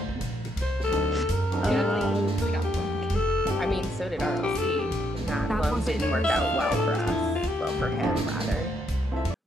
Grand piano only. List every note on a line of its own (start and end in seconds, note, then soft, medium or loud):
0.91 1.14 F#3 medium
0.91 1.14 C4 medium
0.91 1.14 D4 medium
0.91 1.14 D#4 medium
0.91 1.15 A4 medium
1.52 1.99 F#3 medium
1.52 1.99 C4 medium
1.52 1.99 D4 medium
1.52 2.00 D#4 medium
1.52 2.00 A4 medium
2.01 3.03 G3 medium
2.01 3.03 A#3 medium
2.01 3.03 D4 medium
2.01 3.03 F4 medium
2.01 3.04 A4 medium
3.45 4.01 G3 medium
3.45 4.01 C4 medium
3.45 4.02 D#4 medium
3.45 4.02 F4 medium
3.45 4.02 A4 medium
4.17 5.19 G3 medium
4.17 5.19 C4 medium
4.17 5.20 D4 medium
4.17 5.20 F4 medium
4.17 5.20 A4 medium
5.27 6.28 G3 medium
5.27 6.28 A3 medium
5.27 6.28 C#4 medium
5.27 6.29 E4 medium
5.27 6.29 A4 medium
6.33 6.56 F3 medium
6.33 6.56 C4 medium
6.33 6.56 D4 medium
6.33 6.57 E4 medium
6.33 6.57 A4 medium
6.69 6.92 F3 medium
6.69 6.93 C4 medium
6.69 6.92 D4 medium
6.69 6.93 E4 medium
6.69 6.93 A4 medium
7.05 7.28 F3 medium
7.05 7.28 C4 medium
7.05 7.29 D4 medium
7.05 7.29 E4 medium
7.05 7.29 A4 medium
8.02 8.14 F3 medium
8.02 8.14 C4 medium
8.02 8.15 D4 medium
8.02 8.15 E4 medium
8.02 8.15 A4 loud
8.56 9.10 C5 medium
9.12 9.23 C4 medium
9.12 9.23 E4 medium
9.12 9.23 F4 medium
9.12 9.24 A4 medium
9.16 9.26 E5 loud
9.30 9.34 D5 medium